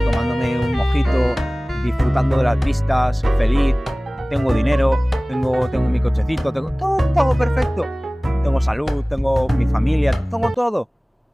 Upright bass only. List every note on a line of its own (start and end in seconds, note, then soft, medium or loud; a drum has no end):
0.13 0.72 D#2 medium
0.75 1.22 C2 medium
1.25 muted upright bass stroke soft
1.37 1.70 D2 loud
1.68 1.98 C2 medium
1.99 2.64 C#2 loud
2.62 3.21 G#1 medium
3.23 3.71 F#1 medium
3.75 muted upright bass stroke soft
3.87 4.16 A#1 medium
4.18 4.48 A#1 medium
4.49 5.09 B1 loud
5.12 5.71 D2 medium
5.74 6.22 C2 medium
6.25 muted upright bass stroke soft
6.37 6.66 D#2 medium
6.67 6.97 C2 medium
6.99 7.59 C#2 loud
7.61 8.21 E2 medium
8.23 8.71 C2 medium
8.74 muted upright bass stroke soft
8.86 9.16 A1 medium
9.18 9.48 A#1 medium
9.49 10.09 B1 loud
10.11 10.54 F#2 loud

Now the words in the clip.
tomándome un mojito, disfrutando de las vistas, feliz, tengo dinero, tengo, tengo mi cochecito, tengo todo, todo perfecto. Tengo salud, tengo mi familia, tengo todo.